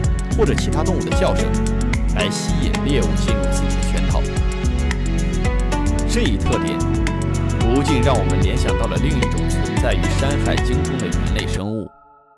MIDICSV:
0, 0, Header, 1, 7, 480
1, 0, Start_track
1, 0, Key_signature, 3, "minor"
1, 0, Tempo, 540541
1, 995, Time_signature, 4, 2, 24, 8
1, 10274, End_track
2, 0, Start_track
2, 0, Title_t, "Oud"
2, 0, Program_c, 0, 24
2, 991, Note_on_c, 0, 61, 113
2, 1216, Note_off_c, 0, 61, 0
2, 1231, Note_on_c, 0, 57, 99
2, 1943, Note_off_c, 0, 57, 0
2, 1947, Note_on_c, 0, 56, 99
2, 2418, Note_off_c, 0, 56, 0
2, 2429, Note_on_c, 0, 56, 89
2, 2878, Note_off_c, 0, 56, 0
2, 2912, Note_on_c, 0, 61, 99
2, 3360, Note_off_c, 0, 61, 0
2, 4839, Note_on_c, 0, 59, 97
2, 5078, Note_on_c, 0, 62, 96
2, 5084, Note_off_c, 0, 59, 0
2, 5731, Note_off_c, 0, 62, 0
2, 5735, Note_on_c, 0, 66, 77
2, 5793, Note_off_c, 0, 66, 0
2, 5797, Note_on_c, 0, 64, 110
2, 6270, Note_off_c, 0, 64, 0
2, 6280, Note_on_c, 0, 64, 94
2, 6750, Note_off_c, 0, 64, 0
2, 6754, Note_on_c, 0, 66, 110
2, 6991, Note_off_c, 0, 66, 0
2, 6995, Note_on_c, 0, 69, 111
2, 7707, Note_off_c, 0, 69, 0
2, 7710, Note_on_c, 0, 71, 114
2, 8177, Note_off_c, 0, 71, 0
2, 8188, Note_on_c, 0, 71, 106
2, 8637, Note_off_c, 0, 71, 0
2, 8672, Note_on_c, 0, 62, 103
2, 8738, Note_off_c, 0, 62, 0
2, 8909, Note_on_c, 0, 64, 104
2, 8973, Note_off_c, 0, 64, 0
2, 8976, Note_on_c, 0, 62, 89
2, 9044, Note_off_c, 0, 62, 0
2, 9048, Note_on_c, 0, 64, 107
2, 9385, Note_off_c, 0, 64, 0
2, 9388, Note_on_c, 0, 66, 97
2, 10274, Note_off_c, 0, 66, 0
2, 10274, End_track
3, 0, Start_track
3, 0, Title_t, "Handpan"
3, 0, Program_c, 1, 114
3, 275, Note_on_c, 1, 59, 73
3, 400, Note_off_c, 1, 59, 0
3, 515, Note_on_c, 1, 54, 90
3, 640, Note_off_c, 1, 54, 0
3, 644, Note_on_c, 1, 64, 79
3, 748, Note_off_c, 1, 64, 0
3, 755, Note_on_c, 1, 52, 76
3, 873, Note_off_c, 1, 52, 0
3, 884, Note_on_c, 1, 66, 79
3, 988, Note_off_c, 1, 66, 0
3, 992, Note_on_c, 1, 54, 81
3, 1352, Note_off_c, 1, 54, 0
3, 1367, Note_on_c, 1, 57, 85
3, 1470, Note_off_c, 1, 57, 0
3, 1606, Note_on_c, 1, 59, 74
3, 1668, Note_off_c, 1, 59, 0
3, 1845, Note_on_c, 1, 52, 76
3, 1949, Note_off_c, 1, 52, 0
3, 2326, Note_on_c, 1, 57, 85
3, 2429, Note_off_c, 1, 57, 0
3, 2434, Note_on_c, 1, 54, 100
3, 2559, Note_off_c, 1, 54, 0
3, 3047, Note_on_c, 1, 61, 80
3, 3150, Note_off_c, 1, 61, 0
3, 3154, Note_on_c, 1, 49, 75
3, 3383, Note_off_c, 1, 49, 0
3, 3396, Note_on_c, 1, 54, 83
3, 3520, Note_off_c, 1, 54, 0
3, 3768, Note_on_c, 1, 66, 80
3, 3870, Note_off_c, 1, 66, 0
3, 4114, Note_on_c, 1, 59, 75
3, 4239, Note_off_c, 1, 59, 0
3, 4353, Note_on_c, 1, 54, 87
3, 4479, Note_off_c, 1, 54, 0
3, 4486, Note_on_c, 1, 64, 71
3, 4589, Note_off_c, 1, 64, 0
3, 4592, Note_on_c, 1, 52, 75
3, 4712, Note_off_c, 1, 52, 0
3, 4725, Note_on_c, 1, 66, 78
3, 4829, Note_off_c, 1, 66, 0
3, 4835, Note_on_c, 1, 54, 80
3, 5193, Note_off_c, 1, 54, 0
3, 5206, Note_on_c, 1, 57, 79
3, 5309, Note_off_c, 1, 57, 0
3, 5448, Note_on_c, 1, 59, 76
3, 5509, Note_off_c, 1, 59, 0
3, 5556, Note_on_c, 1, 54, 70
3, 5630, Note_off_c, 1, 54, 0
3, 5687, Note_on_c, 1, 52, 75
3, 5790, Note_off_c, 1, 52, 0
3, 6167, Note_on_c, 1, 57, 76
3, 6270, Note_off_c, 1, 57, 0
3, 6277, Note_on_c, 1, 54, 101
3, 6401, Note_off_c, 1, 54, 0
3, 6883, Note_on_c, 1, 61, 77
3, 6988, Note_off_c, 1, 61, 0
3, 6992, Note_on_c, 1, 49, 75
3, 7223, Note_off_c, 1, 49, 0
3, 7230, Note_on_c, 1, 54, 87
3, 7357, Note_off_c, 1, 54, 0
3, 7601, Note_on_c, 1, 66, 80
3, 7707, Note_off_c, 1, 66, 0
3, 7951, Note_on_c, 1, 59, 76
3, 8078, Note_off_c, 1, 59, 0
3, 8194, Note_on_c, 1, 54, 85
3, 8319, Note_off_c, 1, 54, 0
3, 8320, Note_on_c, 1, 64, 79
3, 8426, Note_off_c, 1, 64, 0
3, 8427, Note_on_c, 1, 52, 76
3, 8549, Note_off_c, 1, 52, 0
3, 8561, Note_on_c, 1, 66, 81
3, 8667, Note_off_c, 1, 66, 0
3, 8672, Note_on_c, 1, 54, 82
3, 9032, Note_off_c, 1, 54, 0
3, 9044, Note_on_c, 1, 57, 85
3, 9148, Note_off_c, 1, 57, 0
3, 9287, Note_on_c, 1, 59, 82
3, 9348, Note_off_c, 1, 59, 0
3, 9397, Note_on_c, 1, 54, 71
3, 9471, Note_off_c, 1, 54, 0
3, 9527, Note_on_c, 1, 52, 82
3, 9630, Note_off_c, 1, 52, 0
3, 10006, Note_on_c, 1, 57, 78
3, 10109, Note_off_c, 1, 57, 0
3, 10114, Note_on_c, 1, 54, 99
3, 10239, Note_off_c, 1, 54, 0
3, 10274, End_track
4, 0, Start_track
4, 0, Title_t, "Synth drone"
4, 0, Program_c, 2, 95
4, 0, Note_on_c, 2, 49, 82
4, 0, Note_on_c, 2, 54, 73
4, 0, Note_on_c, 2, 66, 93
4, 961, Note_off_c, 2, 66, 0
4, 994, Note_on_c, 2, 68, 89
4, 4798, Note_off_c, 2, 68, 0
4, 4800, Note_off_c, 2, 49, 0
4, 4800, Note_off_c, 2, 54, 0
4, 4835, Note_on_c, 2, 52, 82
4, 4835, Note_on_c, 2, 66, 89
4, 4836, Note_on_c, 2, 59, 80
4, 4838, Note_on_c, 2, 54, 78
4, 8639, Note_off_c, 2, 52, 0
4, 8640, Note_off_c, 2, 59, 0
4, 8672, Note_on_c, 2, 50, 86
4, 8673, Note_on_c, 2, 57, 80
4, 10274, Note_off_c, 2, 50, 0
4, 10274, Note_off_c, 2, 54, 0
4, 10274, Note_off_c, 2, 57, 0
4, 10274, Note_off_c, 2, 66, 0
4, 10274, End_track
5, 0, Start_track
5, 0, Title_t, "Analog synth bass"
5, 0, Program_c, 3, 38
5, 34, Note_on_c, 3, 28, 98
5, 144, Note_off_c, 3, 28, 0
5, 274, Note_on_c, 3, 37, 100
5, 510, Note_off_c, 3, 37, 0
5, 515, Note_on_c, 3, 28, 89
5, 758, Note_on_c, 3, 30, 107
5, 772, Note_off_c, 3, 28, 0
5, 865, Note_off_c, 3, 30, 0
5, 993, Note_on_c, 3, 30, 97
5, 1924, Note_off_c, 3, 30, 0
5, 2199, Note_on_c, 3, 30, 82
5, 2888, Note_off_c, 3, 30, 0
5, 2916, Note_on_c, 3, 30, 99
5, 3846, Note_off_c, 3, 30, 0
5, 3876, Note_on_c, 3, 28, 109
5, 3984, Note_off_c, 3, 28, 0
5, 4115, Note_on_c, 3, 37, 103
5, 4353, Note_on_c, 3, 30, 82
5, 4366, Note_off_c, 3, 37, 0
5, 4689, Note_off_c, 3, 30, 0
5, 4727, Note_on_c, 3, 28, 82
5, 4817, Note_off_c, 3, 28, 0
5, 4833, Note_on_c, 3, 30, 91
5, 5764, Note_off_c, 3, 30, 0
5, 6033, Note_on_c, 3, 30, 90
5, 6724, Note_off_c, 3, 30, 0
5, 6753, Note_on_c, 3, 30, 94
5, 7684, Note_off_c, 3, 30, 0
5, 7714, Note_on_c, 3, 28, 113
5, 7823, Note_off_c, 3, 28, 0
5, 7953, Note_on_c, 3, 37, 109
5, 8184, Note_off_c, 3, 37, 0
5, 8190, Note_on_c, 3, 28, 96
5, 8431, Note_on_c, 3, 30, 106
5, 8444, Note_off_c, 3, 28, 0
5, 8542, Note_off_c, 3, 30, 0
5, 8671, Note_on_c, 3, 30, 101
5, 9604, Note_off_c, 3, 30, 0
5, 9874, Note_on_c, 3, 30, 85
5, 10274, Note_off_c, 3, 30, 0
5, 10274, End_track
6, 0, Start_track
6, 0, Title_t, "Udu"
6, 5202, Note_on_c, 9, 64, 96
6, 5291, Note_off_c, 9, 64, 0
6, 5683, Note_on_c, 9, 64, 90
6, 5772, Note_off_c, 9, 64, 0
6, 7130, Note_on_c, 9, 64, 82
6, 7219, Note_off_c, 9, 64, 0
6, 7470, Note_on_c, 9, 64, 79
6, 7559, Note_off_c, 9, 64, 0
6, 7605, Note_on_c, 9, 64, 85
6, 7694, Note_off_c, 9, 64, 0
6, 9041, Note_on_c, 9, 64, 88
6, 9130, Note_off_c, 9, 64, 0
6, 9518, Note_on_c, 9, 64, 94
6, 9607, Note_off_c, 9, 64, 0
6, 10274, End_track
7, 0, Start_track
7, 0, Title_t, "Drums"
7, 34, Note_on_c, 9, 36, 111
7, 37, Note_on_c, 9, 42, 70
7, 43, Note_on_c, 9, 69, 34
7, 123, Note_off_c, 9, 36, 0
7, 126, Note_off_c, 9, 42, 0
7, 132, Note_off_c, 9, 69, 0
7, 168, Note_on_c, 9, 42, 46
7, 257, Note_off_c, 9, 42, 0
7, 274, Note_on_c, 9, 36, 67
7, 283, Note_on_c, 9, 69, 82
7, 363, Note_off_c, 9, 36, 0
7, 372, Note_off_c, 9, 69, 0
7, 411, Note_on_c, 9, 42, 33
7, 416, Note_on_c, 9, 69, 48
7, 499, Note_off_c, 9, 42, 0
7, 505, Note_off_c, 9, 69, 0
7, 517, Note_on_c, 9, 26, 86
7, 517, Note_on_c, 9, 42, 73
7, 523, Note_on_c, 9, 69, 38
7, 606, Note_off_c, 9, 26, 0
7, 606, Note_off_c, 9, 42, 0
7, 612, Note_off_c, 9, 69, 0
7, 649, Note_on_c, 9, 42, 49
7, 738, Note_off_c, 9, 42, 0
7, 764, Note_on_c, 9, 69, 82
7, 853, Note_off_c, 9, 69, 0
7, 896, Note_on_c, 9, 69, 45
7, 984, Note_off_c, 9, 69, 0
7, 994, Note_on_c, 9, 36, 127
7, 999, Note_on_c, 9, 42, 66
7, 1005, Note_on_c, 9, 69, 36
7, 1083, Note_off_c, 9, 36, 0
7, 1088, Note_off_c, 9, 42, 0
7, 1093, Note_off_c, 9, 69, 0
7, 1131, Note_on_c, 9, 42, 44
7, 1219, Note_off_c, 9, 42, 0
7, 1244, Note_on_c, 9, 69, 89
7, 1333, Note_off_c, 9, 69, 0
7, 1370, Note_on_c, 9, 42, 31
7, 1376, Note_on_c, 9, 69, 48
7, 1459, Note_off_c, 9, 42, 0
7, 1465, Note_off_c, 9, 69, 0
7, 1478, Note_on_c, 9, 42, 67
7, 1484, Note_on_c, 9, 69, 37
7, 1567, Note_off_c, 9, 42, 0
7, 1573, Note_off_c, 9, 69, 0
7, 1608, Note_on_c, 9, 42, 43
7, 1697, Note_off_c, 9, 42, 0
7, 1715, Note_on_c, 9, 36, 120
7, 1718, Note_on_c, 9, 26, 79
7, 1724, Note_on_c, 9, 69, 86
7, 1804, Note_off_c, 9, 36, 0
7, 1807, Note_off_c, 9, 26, 0
7, 1813, Note_off_c, 9, 69, 0
7, 1851, Note_on_c, 9, 42, 30
7, 1857, Note_on_c, 9, 69, 47
7, 1940, Note_off_c, 9, 42, 0
7, 1946, Note_off_c, 9, 69, 0
7, 1960, Note_on_c, 9, 42, 67
7, 1966, Note_on_c, 9, 69, 36
7, 2049, Note_off_c, 9, 42, 0
7, 2055, Note_off_c, 9, 69, 0
7, 2092, Note_on_c, 9, 42, 43
7, 2180, Note_off_c, 9, 42, 0
7, 2206, Note_on_c, 9, 69, 80
7, 2295, Note_off_c, 9, 69, 0
7, 2326, Note_on_c, 9, 36, 67
7, 2331, Note_on_c, 9, 42, 31
7, 2337, Note_on_c, 9, 69, 47
7, 2415, Note_off_c, 9, 36, 0
7, 2420, Note_off_c, 9, 42, 0
7, 2425, Note_off_c, 9, 69, 0
7, 2439, Note_on_c, 9, 26, 84
7, 2439, Note_on_c, 9, 42, 72
7, 2445, Note_on_c, 9, 69, 37
7, 2528, Note_off_c, 9, 26, 0
7, 2528, Note_off_c, 9, 42, 0
7, 2534, Note_off_c, 9, 69, 0
7, 2570, Note_on_c, 9, 42, 43
7, 2659, Note_off_c, 9, 42, 0
7, 2685, Note_on_c, 9, 69, 91
7, 2774, Note_off_c, 9, 69, 0
7, 2816, Note_on_c, 9, 69, 50
7, 2905, Note_off_c, 9, 69, 0
7, 2916, Note_on_c, 9, 36, 126
7, 2919, Note_on_c, 9, 42, 67
7, 2925, Note_on_c, 9, 69, 37
7, 3004, Note_off_c, 9, 36, 0
7, 3007, Note_off_c, 9, 42, 0
7, 3013, Note_off_c, 9, 69, 0
7, 3051, Note_on_c, 9, 42, 46
7, 3140, Note_off_c, 9, 42, 0
7, 3162, Note_on_c, 9, 69, 90
7, 3251, Note_off_c, 9, 69, 0
7, 3289, Note_on_c, 9, 42, 31
7, 3295, Note_on_c, 9, 69, 47
7, 3378, Note_off_c, 9, 42, 0
7, 3384, Note_off_c, 9, 69, 0
7, 3399, Note_on_c, 9, 42, 61
7, 3404, Note_on_c, 9, 69, 36
7, 3487, Note_off_c, 9, 42, 0
7, 3493, Note_off_c, 9, 69, 0
7, 3529, Note_on_c, 9, 42, 43
7, 3618, Note_off_c, 9, 42, 0
7, 3635, Note_on_c, 9, 36, 116
7, 3645, Note_on_c, 9, 69, 83
7, 3723, Note_off_c, 9, 36, 0
7, 3733, Note_off_c, 9, 69, 0
7, 3771, Note_on_c, 9, 42, 30
7, 3777, Note_on_c, 9, 69, 48
7, 3860, Note_off_c, 9, 42, 0
7, 3865, Note_off_c, 9, 69, 0
7, 3875, Note_on_c, 9, 36, 115
7, 3879, Note_on_c, 9, 42, 66
7, 3885, Note_on_c, 9, 69, 37
7, 3963, Note_off_c, 9, 36, 0
7, 3968, Note_off_c, 9, 42, 0
7, 3974, Note_off_c, 9, 69, 0
7, 4011, Note_on_c, 9, 42, 43
7, 4100, Note_off_c, 9, 42, 0
7, 4115, Note_on_c, 9, 36, 66
7, 4126, Note_on_c, 9, 69, 77
7, 4204, Note_off_c, 9, 36, 0
7, 4215, Note_off_c, 9, 69, 0
7, 4251, Note_on_c, 9, 42, 29
7, 4256, Note_on_c, 9, 69, 43
7, 4339, Note_off_c, 9, 42, 0
7, 4345, Note_off_c, 9, 69, 0
7, 4361, Note_on_c, 9, 26, 85
7, 4361, Note_on_c, 9, 42, 64
7, 4367, Note_on_c, 9, 69, 38
7, 4450, Note_off_c, 9, 26, 0
7, 4450, Note_off_c, 9, 42, 0
7, 4456, Note_off_c, 9, 69, 0
7, 4493, Note_on_c, 9, 42, 45
7, 4581, Note_off_c, 9, 42, 0
7, 4605, Note_on_c, 9, 69, 82
7, 4694, Note_off_c, 9, 69, 0
7, 4737, Note_on_c, 9, 69, 47
7, 4826, Note_off_c, 9, 69, 0
7, 4835, Note_on_c, 9, 36, 126
7, 4837, Note_on_c, 9, 42, 69
7, 4843, Note_on_c, 9, 69, 35
7, 4924, Note_off_c, 9, 36, 0
7, 4926, Note_off_c, 9, 42, 0
7, 4932, Note_off_c, 9, 69, 0
7, 4969, Note_on_c, 9, 42, 45
7, 5058, Note_off_c, 9, 42, 0
7, 5082, Note_on_c, 9, 69, 85
7, 5171, Note_off_c, 9, 69, 0
7, 5207, Note_on_c, 9, 42, 30
7, 5213, Note_on_c, 9, 69, 45
7, 5296, Note_off_c, 9, 42, 0
7, 5302, Note_off_c, 9, 69, 0
7, 5317, Note_on_c, 9, 42, 62
7, 5323, Note_on_c, 9, 69, 33
7, 5406, Note_off_c, 9, 42, 0
7, 5412, Note_off_c, 9, 69, 0
7, 5448, Note_on_c, 9, 42, 45
7, 5536, Note_off_c, 9, 42, 0
7, 5555, Note_on_c, 9, 26, 74
7, 5555, Note_on_c, 9, 36, 110
7, 5561, Note_on_c, 9, 69, 80
7, 5644, Note_off_c, 9, 26, 0
7, 5644, Note_off_c, 9, 36, 0
7, 5650, Note_off_c, 9, 69, 0
7, 5685, Note_on_c, 9, 42, 32
7, 5691, Note_on_c, 9, 69, 43
7, 5774, Note_off_c, 9, 42, 0
7, 5780, Note_off_c, 9, 69, 0
7, 5794, Note_on_c, 9, 42, 64
7, 5800, Note_on_c, 9, 69, 34
7, 5883, Note_off_c, 9, 42, 0
7, 5889, Note_off_c, 9, 69, 0
7, 5927, Note_on_c, 9, 42, 44
7, 6016, Note_off_c, 9, 42, 0
7, 6041, Note_on_c, 9, 69, 81
7, 6130, Note_off_c, 9, 69, 0
7, 6166, Note_on_c, 9, 36, 64
7, 6167, Note_on_c, 9, 42, 28
7, 6173, Note_on_c, 9, 69, 43
7, 6255, Note_off_c, 9, 36, 0
7, 6256, Note_off_c, 9, 42, 0
7, 6262, Note_off_c, 9, 69, 0
7, 6276, Note_on_c, 9, 26, 81
7, 6276, Note_on_c, 9, 42, 69
7, 6282, Note_on_c, 9, 69, 36
7, 6365, Note_off_c, 9, 26, 0
7, 6365, Note_off_c, 9, 42, 0
7, 6371, Note_off_c, 9, 69, 0
7, 6409, Note_on_c, 9, 42, 43
7, 6497, Note_off_c, 9, 42, 0
7, 6524, Note_on_c, 9, 69, 89
7, 6613, Note_off_c, 9, 69, 0
7, 6656, Note_on_c, 9, 69, 46
7, 6745, Note_off_c, 9, 69, 0
7, 6753, Note_on_c, 9, 36, 121
7, 6757, Note_on_c, 9, 42, 69
7, 6763, Note_on_c, 9, 69, 35
7, 6842, Note_off_c, 9, 36, 0
7, 6846, Note_off_c, 9, 42, 0
7, 6852, Note_off_c, 9, 69, 0
7, 6888, Note_on_c, 9, 42, 47
7, 6977, Note_off_c, 9, 42, 0
7, 7002, Note_on_c, 9, 69, 78
7, 7091, Note_off_c, 9, 69, 0
7, 7129, Note_on_c, 9, 42, 31
7, 7135, Note_on_c, 9, 69, 45
7, 7218, Note_off_c, 9, 42, 0
7, 7224, Note_off_c, 9, 69, 0
7, 7238, Note_on_c, 9, 42, 68
7, 7244, Note_on_c, 9, 69, 30
7, 7327, Note_off_c, 9, 42, 0
7, 7333, Note_off_c, 9, 69, 0
7, 7369, Note_on_c, 9, 42, 44
7, 7458, Note_off_c, 9, 42, 0
7, 7473, Note_on_c, 9, 36, 108
7, 7480, Note_on_c, 9, 69, 77
7, 7562, Note_off_c, 9, 36, 0
7, 7569, Note_off_c, 9, 69, 0
7, 7607, Note_on_c, 9, 42, 30
7, 7613, Note_on_c, 9, 69, 43
7, 7696, Note_off_c, 9, 42, 0
7, 7701, Note_off_c, 9, 69, 0
7, 7712, Note_on_c, 9, 36, 108
7, 7716, Note_on_c, 9, 42, 70
7, 7722, Note_on_c, 9, 69, 32
7, 7801, Note_off_c, 9, 36, 0
7, 7805, Note_off_c, 9, 42, 0
7, 7811, Note_off_c, 9, 69, 0
7, 7846, Note_on_c, 9, 42, 44
7, 7935, Note_off_c, 9, 42, 0
7, 7952, Note_on_c, 9, 36, 68
7, 7962, Note_on_c, 9, 69, 76
7, 8041, Note_off_c, 9, 36, 0
7, 8051, Note_off_c, 9, 69, 0
7, 8086, Note_on_c, 9, 42, 31
7, 8092, Note_on_c, 9, 69, 45
7, 8175, Note_off_c, 9, 42, 0
7, 8181, Note_off_c, 9, 69, 0
7, 8195, Note_on_c, 9, 26, 81
7, 8195, Note_on_c, 9, 42, 74
7, 8201, Note_on_c, 9, 69, 35
7, 8284, Note_off_c, 9, 26, 0
7, 8284, Note_off_c, 9, 42, 0
7, 8290, Note_off_c, 9, 69, 0
7, 8326, Note_on_c, 9, 42, 50
7, 8415, Note_off_c, 9, 42, 0
7, 8439, Note_on_c, 9, 69, 78
7, 8528, Note_off_c, 9, 69, 0
7, 8572, Note_on_c, 9, 69, 42
7, 8661, Note_off_c, 9, 69, 0
7, 8672, Note_on_c, 9, 36, 121
7, 8675, Note_on_c, 9, 42, 71
7, 8681, Note_on_c, 9, 69, 34
7, 8761, Note_off_c, 9, 36, 0
7, 8763, Note_off_c, 9, 42, 0
7, 8769, Note_off_c, 9, 69, 0
7, 8806, Note_on_c, 9, 42, 50
7, 8895, Note_off_c, 9, 42, 0
7, 8919, Note_on_c, 9, 69, 81
7, 9008, Note_off_c, 9, 69, 0
7, 9046, Note_on_c, 9, 42, 35
7, 9052, Note_on_c, 9, 69, 46
7, 9135, Note_off_c, 9, 42, 0
7, 9141, Note_off_c, 9, 69, 0
7, 9153, Note_on_c, 9, 42, 67
7, 9159, Note_on_c, 9, 69, 31
7, 9242, Note_off_c, 9, 42, 0
7, 9248, Note_off_c, 9, 69, 0
7, 9285, Note_on_c, 9, 42, 47
7, 9374, Note_off_c, 9, 42, 0
7, 9393, Note_on_c, 9, 36, 109
7, 9395, Note_on_c, 9, 26, 82
7, 9401, Note_on_c, 9, 69, 77
7, 9481, Note_off_c, 9, 36, 0
7, 9484, Note_off_c, 9, 26, 0
7, 9490, Note_off_c, 9, 69, 0
7, 9526, Note_on_c, 9, 42, 33
7, 9532, Note_on_c, 9, 69, 45
7, 9615, Note_off_c, 9, 42, 0
7, 9621, Note_off_c, 9, 69, 0
7, 9634, Note_on_c, 9, 42, 73
7, 9640, Note_on_c, 9, 69, 33
7, 9723, Note_off_c, 9, 42, 0
7, 9729, Note_off_c, 9, 69, 0
7, 9765, Note_on_c, 9, 42, 46
7, 9853, Note_off_c, 9, 42, 0
7, 9878, Note_on_c, 9, 69, 80
7, 9967, Note_off_c, 9, 69, 0
7, 10003, Note_on_c, 9, 36, 66
7, 10005, Note_on_c, 9, 42, 32
7, 10011, Note_on_c, 9, 69, 46
7, 10092, Note_off_c, 9, 36, 0
7, 10093, Note_off_c, 9, 42, 0
7, 10099, Note_off_c, 9, 69, 0
7, 10114, Note_on_c, 9, 26, 83
7, 10114, Note_on_c, 9, 42, 73
7, 10120, Note_on_c, 9, 69, 35
7, 10203, Note_off_c, 9, 26, 0
7, 10203, Note_off_c, 9, 42, 0
7, 10209, Note_off_c, 9, 69, 0
7, 10245, Note_on_c, 9, 42, 51
7, 10274, Note_off_c, 9, 42, 0
7, 10274, End_track
0, 0, End_of_file